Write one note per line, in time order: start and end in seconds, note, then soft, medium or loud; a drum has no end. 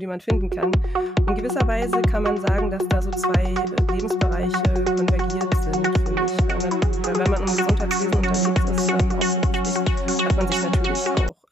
0.30 11.29 F#3 medium
0.30 0.33 F#4 loud
0.30 7.28 F#4 medium
0.30 kick loud
0.30 closed hi-hat loud
0.41 closed hi-hat soft
0.52 0.58 F#4 medium
0.52 closed hi-hat medium
0.63 0.65 F#4 loud
0.63 closed hi-hat soft
0.73 kick loud
0.84 0.91 F#4 medium
0.84 closed hi-hat soft
0.95 0.98 F#4 loud
1.06 closed hi-hat soft
1.17 1.24 F#4 medium
1.17 kick loud
1.17 closed hi-hat medium
1.28 1.30 F#4 loud
1.28 closed hi-hat soft
1.39 closed hi-hat medium
1.49 1.56 F#4 medium
1.49 closed hi-hat soft
1.60 1.63 F#4 loud
1.60 kick loud
1.60 closed hi-hat medium
1.71 closed hi-hat soft
1.82 1.89 F#4 medium
1.82 closed hi-hat medium
1.93 1.96 F#4 loud
1.93 closed hi-hat soft
2.04 kick loud
2.04 closed hi-hat medium
2.15 2.21 F#4 medium
2.15 closed hi-hat soft
2.26 2.28 F#4 loud
2.26 closed hi-hat medium
2.36 closed hi-hat soft
2.47 2.54 F#4 medium
2.47 kick loud
2.47 closed hi-hat medium
2.58 2.61 F#4 loud
2.58 closed hi-hat soft
2.80 2.87 F#4 medium
2.80 closed hi-hat soft
2.91 2.94 F#4 loud
2.91 kick loud
2.91 closed hi-hat medium
3.02 closed hi-hat soft
3.13 3.19 F#4 medium
3.13 closed hi-hat medium
3.23 3.26 F#4 loud
3.23 closed hi-hat soft
3.34 kick loud
3.34 closed hi-hat medium
3.45 3.52 F#4 medium
3.45 closed hi-hat soft
3.56 3.59 F#4 loud
3.56 closed hi-hat medium
3.67 closed hi-hat soft
3.78 3.85 F#4 medium
3.78 kick loud
3.78 closed hi-hat medium
3.89 3.91 F#4 loud
3.89 closed hi-hat soft
4.00 closed hi-hat medium
4.10 4.17 F#4 medium
4.10 closed hi-hat soft
4.21 4.24 F#4 loud
4.21 kick loud
4.21 closed hi-hat medium
4.32 closed hi-hat soft
4.43 4.50 F#4 medium
4.54 4.57 F#4 loud
4.54 closed hi-hat soft
4.65 kick loud
4.65 closed hi-hat medium
4.76 4.82 F#4 medium
4.76 closed hi-hat soft
4.86 4.89 F#4 loud
4.86 closed hi-hat medium
4.97 closed hi-hat soft
5.08 5.15 F#4 medium
5.08 kick loud
5.08 closed hi-hat medium
5.19 5.22 F#4 loud
5.19 closed hi-hat soft
5.30 closed hi-hat medium
5.41 5.48 F#4 medium
5.41 closed hi-hat soft
5.52 5.54 F#4 loud
5.52 kick loud
5.52 closed hi-hat medium
5.63 closed hi-hat soft
5.73 5.80 F#4 medium
5.73 closed hi-hat medium
5.84 5.87 F#4 loud
5.84 closed hi-hat soft
5.95 kick loud
5.95 closed hi-hat medium
6.06 6.13 F#4 medium
6.06 closed hi-hat soft
6.17 6.20 F#4 loud
6.28 closed hi-hat soft
6.39 6.45 F#4 medium
6.39 kick loud
6.39 closed hi-hat medium
6.50 6.52 F#4 loud
6.50 closed hi-hat soft
6.60 closed hi-hat medium
6.71 6.76 E4 medium
6.71 closed hi-hat soft
6.82 6.85 G#4 medium
6.82 kick loud
6.82 closed hi-hat medium
6.93 closed hi-hat soft
7.04 7.11 G#4 medium
7.04 closed hi-hat medium
7.15 7.19 G#4 medium
7.15 closed hi-hat soft
7.26 11.29 C#4 medium
7.26 7.28 F#4 loud
7.26 kick loud
7.26 closed hi-hat medium
7.36 closed hi-hat soft
7.47 7.52 F#4 medium
7.47 open hi-hat loud
7.58 7.61 F#4 loud
7.58 closed hi-hat soft
7.69 kick loud
7.69 closed hi-hat medium
7.80 7.84 F#4 medium
7.80 closed hi-hat soft
7.91 7.94 F#4 loud
7.91 open hi-hat loud
8.02 closed hi-hat soft
8.13 8.17 F#4 medium
8.13 kick loud
8.13 closed hi-hat medium
8.23 8.26 F#4 loud
8.23 closed hi-hat soft
8.34 open hi-hat loud
8.45 8.50 F#4 medium
8.45 closed hi-hat soft
8.56 8.59 F#4 loud
8.56 kick loud
8.56 closed hi-hat medium
8.67 closed hi-hat soft
8.78 8.82 F#4 medium
8.78 open hi-hat loud
8.89 8.91 F#4 loud
8.89 closed hi-hat soft
8.99 kick loud
8.99 closed hi-hat medium
9.10 9.15 F#4 medium
9.10 closed hi-hat soft
9.21 9.24 F#4 loud
9.21 open hi-hat loud
9.32 closed hi-hat soft
9.43 9.47 F#4 medium
9.43 kick loud
9.43 closed hi-hat medium
9.54 9.57 F#4 loud
9.54 closed hi-hat soft
9.65 open hi-hat loud
9.76 9.80 F#4 medium
9.76 closed hi-hat soft
9.86 9.89 F#4 loud
9.86 kick loud
9.86 closed hi-hat medium
9.97 closed hi-hat soft
10.08 10.13 F#4 medium
10.08 open hi-hat loud
10.19 10.22 F#4 loud
10.19 closed hi-hat soft
10.30 kick loud
10.30 closed hi-hat medium
10.41 10.45 F#4 medium
10.41 closed hi-hat soft
10.52 10.54 F#4 loud
10.52 open hi-hat loud
10.63 closed hi-hat soft
10.73 10.78 F#4 medium
10.73 kick loud
10.73 closed hi-hat medium
10.84 10.87 F#4 loud
10.84 closed hi-hat soft
10.95 open hi-hat loud
11.06 11.11 F#4 medium
11.06 closed hi-hat soft
11.17 11.20 F#4 loud
11.17 kick loud
11.17 closed hi-hat medium